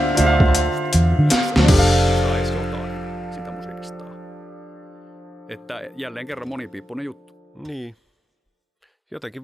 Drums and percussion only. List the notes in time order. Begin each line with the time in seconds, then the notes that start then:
0.17 closed hi-hat
0.40 kick
0.55 closed hi-hat
0.93 closed hi-hat
1.30 snare, closed hi-hat
1.56 snare
1.68 kick, crash